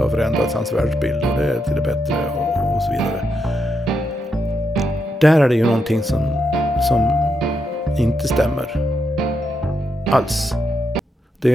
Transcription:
Already playing: D2 D5
0.34 F3 A3 D4 F4 C5
0.57 muted clean electric guitar stroke
0.79 D2 D5
1.23 C2 F3 A3 D4 F4
1.45 muted clean electric guitar stroke
1.67 D2 D5
2.10 F3 A3 D4 F4
2.35 F5
2.55 G1
2.99 G3 A#3 D4 G4 E5
3.23 A1
3.44 A#1 D5
3.87 G3 A#3 D4 G4 C5
4.10 muted clean electric guitar stroke
4.33 A1 D5
4.76 G1 G3 A#3 D4 G4
4.98 muted clean electric guitar stroke
5.64 G3 A#3 D4 G4 A#4
5.89 C5
6.09 D2 E5
6.33 F5
6.53 F3 A3 D4 F4
6.76 C2 F5
6.98 D2
7.21 D5
7.41 F3 A3 D4 F4
7.65 C5, muted clean electric guitar stroke
7.86 D2 D5
8.30 C2 F3 A3 D4 F4
8.52 muted clean electric guitar stroke
8.68 D5
8.75 D2 C5
9.18 F3 A3 D4 F4
9.42 E5
9.63 G1
10.07 G3 A#3 D4 G4
10.30 A1
10.51 A#1 D5
10.95 G3 A#3

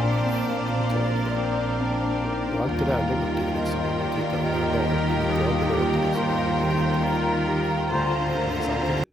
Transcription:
Already playing: A#1 A#2 C4 D4 C5 D5 F5
0.02 A#2 D4 A#4 G5
0.26 C4
0.46 A#4 F5
0.71 D4
0.92 F4 C5 D5
1.14 D4
1.36 C4 A#4
1.58 D4
1.79 C4 D4 G5
2.03 D4
2.25 D#4 A#4
2.47 D4
2.67 D#2 D#3 G3 F4 A#4 F5 G5
2.89 F4
3.12 G4
3.34 F4
3.55 A#4 C5 D#5
3.78 F4
4.00 G4 D5
4.22 F4
4.44 A#3 G4 A#4 D#5
4.65 F4
4.86 G4 A#4
5.08 F4
5.29 D#2 D#5
5.51 A#3
5.73 G4 D5
5.94 F4
6.15 D#4 A#4 C5 F5
6.37 F4
6.59 G4 G5
6.81 F4
7.02 A#3 F4 A#4 A#5
7.26 F4
7.47 G4
7.70 F4
7.91 D2 D3 A#3 C4 F4 C5 A#5
8.14 F4
8.37 A#4
8.60 F4
8.81 C5

